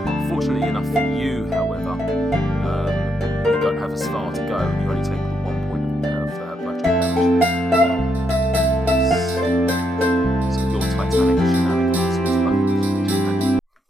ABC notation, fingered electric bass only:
X:1
M:4/4
L:1/8
Q:"Swing" 1/4=106
K:F
V:1 name="Fingered electric bass" clef=bass
D,,4 A,,,4 | G,,,4 D,,4 | G,,,4 D,,2 z2 | F,,4 C,,4 |
F,,4 C,,4 | F,,4 G,,4 |]